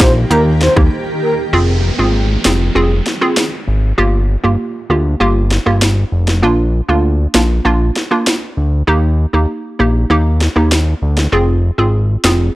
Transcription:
Already playing: ambient pad D#3 A#3 G4
0.00 analog synth bass A#1, synth pluck A#3 D#4 G4, soft synth lead C5, kick, snare
0.30 analog synth bass D#2, synth pluck A#3 D#4 G4, soft synth lead A#4, closed hi-hat
0.61 soft synth lead C5, snare
0.76 analog synth bass D#2, synth pluck A#3 D#4 G4, kick, cross-stick
1.22 soft synth lead A#4
1.53 analog synth bass F1, synth pluck C4 F4 G#4, downlifter
1.99 analog synth bass G#1, synth pluck C4 F4 G#4
2.45 analog synth bass F1, synth pluck C4 F4 G#4, snare
2.75 analog synth bass F1, synth pluck C4 F4 G#4
3.06 snare
3.21 synth pluck C4 F4 G#4, cross-stick
3.37 snare
3.68 analog synth bass G#1
3.98 analog synth bass G1, synth pluck A#3 F4 G4
4.44 analog synth bass G1, synth pluck A#3 F4 G4
4.90 analog synth bass D2, synth pluck A#3 F4 G4
5.20 analog synth bass G1, synth pluck A#3 F4 G4
5.51 snare
5.66 analog synth bass G1, synth pluck A#3 F4 G4, cross-stick
5.82 snare
6.12 analog synth bass F1
6.28 snare
6.43 analog synth bass A#1, synth pluck A#3 D4 F4
6.89 analog synth bass D2, synth pluck A#3 D4 F4
7.34 analog synth bass A#1, synth pluck A#3 D4 F4, snare
7.65 analog synth bass A#1, synth pluck A#3 D4 F4
7.96 snare
8.11 synth pluck A#3 D4 F4, cross-stick
8.27 snare
8.57 analog synth bass D2
8.87 analog synth bass D#2, synth pluck A#3 D#4 G4
9.33 analog synth bass D#2, synth pluck A#3 D#4 G4
9.79 analog synth bass A#1, synth pluck A#3 D#4 G4
10.10 analog synth bass D#2, synth pluck A#3 D#4 G4
10.41 snare
10.56 analog synth bass D#2, synth pluck A#3 D#4 G4, cross-stick
10.72 snare
11.02 analog synth bass D2
11.17 snare
11.32 analog synth bass F1, synth pluck C4 F4 G#4
11.78 analog synth bass G#1, synth pluck C4 F4 G#4
12.24 analog synth bass F1, synth pluck C4 F4 G#4, snare

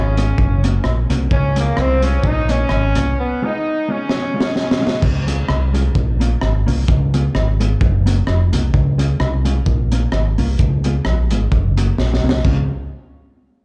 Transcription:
Already playing: fingered electric bass G#1, horn section C#4
0.17 clean electric guitar G#3 B3 F4, closed hi-hat
0.38 fingered electric bass F#1, kick
0.64 clean electric guitar A#3 C#4 F#4, closed hi-hat
0.84 fingered electric bass A#1, cross-stick
1.10 fingered electric bass C2, clean electric guitar A#3 C#4 F#4, closed hi-hat
1.31 fingered electric bass C#2, horn section C#4, kick
1.56 clean electric guitar G#3 C#4 F4, horn section A#3, closed hi-hat
1.77 fingered electric bass C2, horn section C4, cross-stick
2.02 clean electric guitar G#3 C#4 F4, horn section C#4, closed hi-hat
2.24 fingered electric bass A#1, horn section D#4, kick
2.49 clean electric guitar A#3 C#4 F4, horn section C#4, closed hi-hat
2.69 fingered electric bass G#1, cross-stick
2.95 fingered electric bass C2, clean electric guitar A#3 C#4 F4, closed hi-hat
3.18 horn section B3
3.42 clean electric guitar G#3 B3 F4, horn section D#4
3.88 clean electric guitar G#3 B3 F4, horn section C#4
4.09 snare
4.34 clean electric guitar G#3 C#4 F4
4.41 snare
4.56 snare
4.71 snare
4.81 clean electric guitar G#3 C#4 F4
4.87 snare
5.02 fingered electric bass C#2, kick, crash
5.27 clean electric guitar G#3 C#4 F4, closed hi-hat
5.48 fingered electric bass C2, cross-stick
5.74 clean electric guitar G#3 C#4 F4, closed hi-hat
5.95 fingered electric bass A#1, kick
6.20 clean electric guitar A#3 C#4 F4, closed hi-hat
6.41 fingered electric bass G#1, cross-stick
6.66 fingered electric bass C2, clean electric guitar A#3 C#4 F4, open hi-hat
6.88 fingered electric bass C#2, kick, hi-hat pedal
7.14 clean electric guitar G#3 B3 F4, closed hi-hat
7.35 fingered electric bass G#1, cross-stick
7.60 clean electric guitar G#3 B3 F4, closed hi-hat
7.81 fingered electric bass F#1, kick
8.06 clean electric guitar A#3 C#4 F#4, closed hi-hat
8.27 fingered electric bass F1, cross-stick
8.53 fingered electric bass C2, clean electric guitar A#3 C#4 F#4, closed hi-hat
8.74 fingered electric bass C#2, kick
8.98 clean electric guitar G#3 C#4 F4, closed hi-hat
9.20 fingered electric bass C2, cross-stick
9.45 clean electric guitar G#3 C#4 F4, closed hi-hat
9.66 fingered electric bass A#1, kick
9.92 clean electric guitar A#3 C#4 F4, closed hi-hat
10.12 fingered electric bass G#1, cross-stick
10.38 fingered electric bass C2, clean electric guitar A#3 C#4 F4, open hi-hat
10.59 fingered electric bass C#2, kick, hi-hat pedal
10.84 clean electric guitar G#3 B3 F4, closed hi-hat
11.05 fingered electric bass A#1, cross-stick
11.31 fingered electric bass G#1, clean electric guitar G#3 B3 F4, closed hi-hat
11.52 fingered electric bass F#1, kick
11.77 clean electric guitar A#3 C#4 F#4, closed hi-hat
11.98 fingered electric bass A#1, snare
12.14 snare
12.23 fingered electric bass C2, clean electric guitar A#3 C#4 F#4
12.29 snare
12.44 fingered electric bass C#2, clean electric guitar G#3 C#4 F4, kick, crash

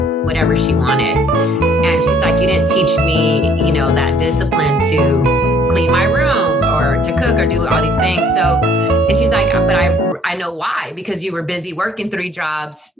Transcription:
Already playing: grand piano B3 E4 G#4 B4 B5
0.24 fingered electric bass F#1
0.33 fingered electric bass G#1
0.41 fingered electric bass A1, grand piano E3 A3 C#4 E4 A4
0.69 fingered electric bass E2
0.87 grand piano E3 A3 C#4 E4 A4, clean electric guitar G#4
1.01 muted fingered electric bass stroke
1.14 fingered electric bass C#2, clean electric guitar A4
1.28 fingered electric bass A2, grand piano E3 A3, clean electric guitar D5
1.33 grand piano C#4 E4 G#4, clean electric guitar C#5
1.39 grand piano A4
1.60 fingered electric bass E2, clean electric guitar B4
1.78 grand piano E3 A3 C#4 E4 B4
2.06 fingered electric bass D2, clean electric guitar C#5
2.24 fingered electric bass A1, grand piano E3 A3 C#4 E4 A4
2.52 fingered electric bass E2
2.69 grand piano E3 A3 C#4 E4 A4, clean electric guitar C#5
2.83 muted fingered electric bass stroke
2.97 fingered electric bass C#2, clean electric guitar E5
3.15 fingered electric bass A2, grand piano E3 A3 C#4 E4 B4
3.42 fingered electric bass E2
3.59 fingered electric bass C#2, grand piano E3 A3 C#4 E4 A4
3.87 fingered electric bass E1, grand piano E3 G#3 B3 E4 G#4
4.33 fingered electric bass B1
4.51 grand piano E3 G#3 B3 E4 G4, clean electric guitar G#4
4.58 grand piano G#4
4.65 muted fingered electric bass stroke
4.78 fingered electric bass F#2, clean electric guitar A4
4.96 fingered electric bass E2, grand piano E3 G#3 B3 E4 G4, clean electric guitar C#5
5.04 grand piano G#4
5.24 fingered electric bass B1, clean electric guitar B4
5.42 fingered electric bass B1, grand piano E3 G#3 B3 E4 G#4
5.69 fingered electric bass E2
5.87 fingered electric bass E1, grand piano E3 G#3 B3 E4 G#4, clean electric guitar C#5
6.15 fingered electric bass B1
6.33 grand piano E3 G#3 B3 E4 G#4, clean electric guitar C#5
6.47 muted fingered electric bass stroke
6.61 fingered electric bass G#1, clean electric guitar E5
6.79 fingered electric bass B1, grand piano E3 G#3 B3 E4 G#4
7.07 muted fingered electric bass stroke
7.16 fingered electric bass E2
7.25 fingered electric bass D2, grand piano E3 G#3 B3 E4 G#4
7.52 fingered electric bass G#1
7.70 fingered electric bass A1, grand piano E3 A3 C#4 E4 G#4, clean electric guitar E5
7.78 grand piano A4
7.98 fingered electric bass E2, clean electric guitar F#5
8.16 grand piano E3 A3 C#4 E4 A4, clean electric guitar F#5
8.29 muted fingered electric bass stroke
8.44 fingered electric bass C#2
8.61 fingered electric bass A2, grand piano E3 A3 C#4 E4 A4, clean electric guitar E5
8.89 fingered electric bass E2, clean electric guitar C#5
9.07 fingered electric bass C#2, grand piano E3 A3 C#4 E4 A4
9.34 fingered electric bass G#1, clean electric guitar C#5
9.52 fingered electric bass A1, grand piano E3 A3 C#4 E4 F#4
9.81 fingered electric bass E2
9.98 grand piano E3 A3 C#4 E4 F#4

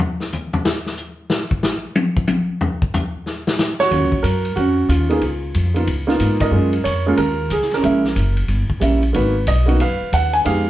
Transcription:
0.20 snare
0.32 floor tom, hi-hat pedal
0.53 floor tom
0.65 snare
0.86 snare
0.97 hi-hat pedal
1.30 snare
1.51 kick
1.63 snare, hi-hat pedal
1.96 high tom
2.17 kick
2.27 hi-hat pedal, high tom
2.61 floor tom
2.82 kick
2.94 floor tom, hi-hat pedal
3.26 snare
3.47 snare
3.59 snare, hi-hat pedal
3.79 grand piano F#4 C#5, snare
3.90 upright bass D#2, grand piano F#3 A#3 C#4 F4, kick, ride
4.02 upright bass C#2
4.12 upright bass A#1, kick
4.23 upright bass F#2, grand piano A#4, kick, hi-hat pedal, ride
4.45 ride
4.56 upright bass F2, grand piano C#4 F#4, kick, ride
4.89 upright bass D#2, grand piano F4, kick, hi-hat pedal, ride
5.10 grand piano A#3 B3 D#4 F4 G#4, ride
5.21 upright bass C#2, kick, ride
5.55 upright bass F2, kick, hi-hat pedal, ride
5.74 grand piano A#3 B3 D#4 F4, ride
5.87 upright bass C#2, kick, ride
6.07 grand piano A#3 B3 D#4 F4, snare
6.20 upright bass G#2, kick, hi-hat pedal, ride
6.40 grand piano A#4 D#5, kick, ride
6.51 upright bass F#2, grand piano G#3 A#3 C#4 F4
6.73 ride
6.84 upright bass F2, grand piano C#5, kick, hi-hat pedal, ride
7.06 grand piano G#3 A#3 C#4 F4
7.17 upright bass D#2, grand piano F4 A#4, kick, ride
7.50 upright bass C#2, grand piano G#4, kick, hi-hat pedal, ride
7.62 snare
7.71 grand piano A#4, snare, ride
7.76 grand piano C#4
7.82 upright bass A#1, grand piano G#3 A#3 C#4 E4, kick, ride
8.05 snare
8.16 upright bass F#1, kick, hi-hat pedal, ride
8.37 ride
8.48 upright bass G1, kick, ride
8.70 muted upright bass stroke, kick
8.80 upright bass A#1, grand piano G3 A#3 C#4 E4, kick, hi-hat pedal, ride
9.03 ride
9.13 upright bass G#1, grand piano A#3 B3 D#4 F#4 B4, kick, ride
9.47 upright bass B1, grand piano D#5, kick, hi-hat pedal, ride
9.66 grand piano A#3 B3 D#4 F#4, ride
9.80 upright bass F#2, grand piano B4 F5, kick, ride
10.01 muted upright bass stroke
10.12 upright bass D#2, grand piano F#5, kick, hi-hat pedal, ride
10.33 grand piano G#5, ride
10.45 upright bass F2, grand piano G#3 B3 D#4 G4 G#4 F5, kick, ride

